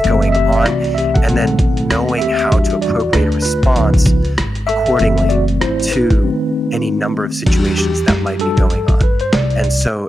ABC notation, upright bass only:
X:1
M:4/4
L:1/16
Q:"Swing 16ths" 1/4=97
K:Em
V:1 name="Upright bass" clef=bass
F,,,4 C,,4 B,,,4 ^D,,4 | E,,4 D,,3 z ^C,,4 ^G,,,4 | F,,,4 A,,,3 z8 z | E,,4 F,,3 z G,,4 C,,4 |]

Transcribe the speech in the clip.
going on, and then knowing how to appropriate a response accordingly to any number of situations that might be going on. And so